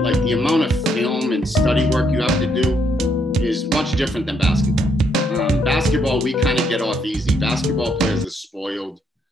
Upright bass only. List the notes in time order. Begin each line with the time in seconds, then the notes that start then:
0.14 A1
1.42 A1
1.57 D2
2.28 G#1
2.49 muted upright bass stroke
2.64 A#1
3.00 D2
3.72 D3
4.07 D2
4.43 C2
5.35 muted upright bass stroke
5.49 B1
5.85 A1
7.14 A1
7.29 D2
7.86 A1
8.01 G#1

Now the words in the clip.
Like the amount of film and study work you have to do is much different than basketball. Um, basketball, we kind of get off easy. Basketball players are spoiled